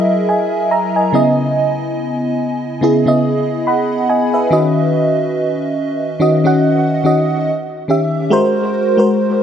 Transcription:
fm electric piano
Already playing: F#3 E4 G#4 A#4 D#5 E5 G#5
0.29 D#5 G#5
0.71 E5 A#5
0.96 D#5 G#5
1.13 C#3 B3 E4 D#5
2.81 C#3 B3 E4 G#4
3.06 C#3 B3 E4 D#5
3.67 F#5 B5
4.09 D#5 G#5
4.34 B4 E5
4.50 D#3 C#4 F#4 D#5
6.20 D#3 C#4 F#4 D#5
6.44 D#3 C#4 F#4 F#5
7.04 D#3 C#4 F#4 D#5
7.88 D#3 C#4 G4 E5
8.30 G#3 F#4 A#4 C5
8.97 G#3 F#4 A#4 C5

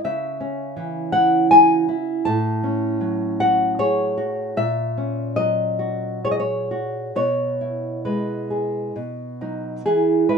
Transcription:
nylon-string guitar
0.04 C#3 E5
0.40 C#4
0.76 E3
1.12 E4 F#5
1.51 F#4 G#5
1.88 E4
2.25 A2 A5
2.63 C#4
3.01 F#3
3.40 F#4 F#5
3.79 G#4 C#5
4.17 F#4
4.57 A#2 E5
4.98 C#4
5.36 F#3 D#5
5.79 F#4
6.24 G#4 C#5
6.31 D#5
6.40 C#5
6.71 F#4
7.16 B2 C#5
7.61 E4
8.05 G#3 B4
8.50 G#4
8.96 B2
9.41 F#3 D#4
9.86 E3 G#4
10.29 G#3 E4 B4

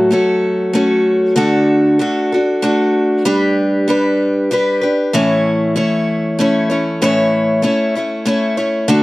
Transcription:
steel-string acoustic guitar
Already playing: A2 F#3 A3 C#4 F#4 A4
0.11 A3 C#4 F#4 A4
0.73 A3 C#4 F#4 A4
1.36 D3 A3 D4 F#4 A4
1.99 A3 D4 F#4 A4
2.32 D4 F#4 A4
2.62 A3 D4 F#4 A4
3.25 G3 D4 G4 B4
3.88 G3 D4 G4 B4
4.51 G3 D4 G4 B4
4.81 D4 G4 B4
5.13 A2 E3 A3 C#4 E4 C#5
5.76 A3 C#4 E4 C#5
6.39 A3 C#4 E4 C#5
6.70 A3 C#4 E4 C#5
7.02 A2 E3 A3 C#4 E4 C#5
7.62 A3 C#4 E4 C#5
7.95 A3 C#4 E4 C#5
8.25 A3 C#4 E4 C#5
8.57 A3 C#4 E4 C#5
8.88 D3 A3 D4 F#4 A4

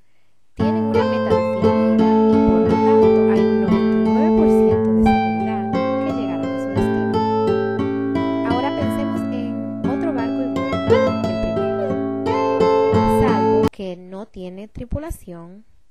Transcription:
steel-string acoustic guitar
0.59 A2 A4
0.94 A4 C5
1.30 A4 C5
1.62 A3 A4 C5
1.99 C#4 A4
2.33 C#4 A4
2.66 A2 C#4
2.70 A4
3.02 E4 G4
3.36 E4 G4
3.68 A3 E4 G4
4.05 A4
4.37 G4
4.71 A2
5.06 G5
5.40 G4
5.73 C#4 C5
6.09 E5
6.43 C5
6.76 A2 G4
7.14 A4
7.47 G4
7.79 C#4 G4
8.15 E4
8.50 E4
8.81 A2 C#4
9.16 E5
9.84 C#4 G4
10.18 E5
10.56 C5
10.72 E5
10.87 A2 C5
11.07 E5
11.24 E5
11.56 G4
11.90 C#4
12.26 A4 C5
12.60 A4 C5
12.92 A2 A4 C5
13.28 C#4 A4
13.63 C#4 A4

